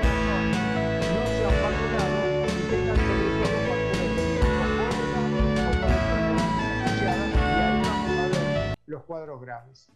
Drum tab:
CC |x-----------------|------------------|------------------|------------------|
RD |------x-----x--x--|x-----x-----x-----|x-----x-----x--x--|x-----x-----------|
SD |------o-----o-----|------o-----o-----|------o-----o-----|------o-------o---|
FT |------------------|------------------|------------------|----------------o-|
BD |o-----------------|o-----------------|o-----------------|o-----------o-----|

CC |x-----------------|------------------|
RD |------x-----x--x--|x-----x-----x-----|
SD |------o-----o-----|------o-----o-----|
FT |------------------|------------------|
BD |o-----------------|o-----------------|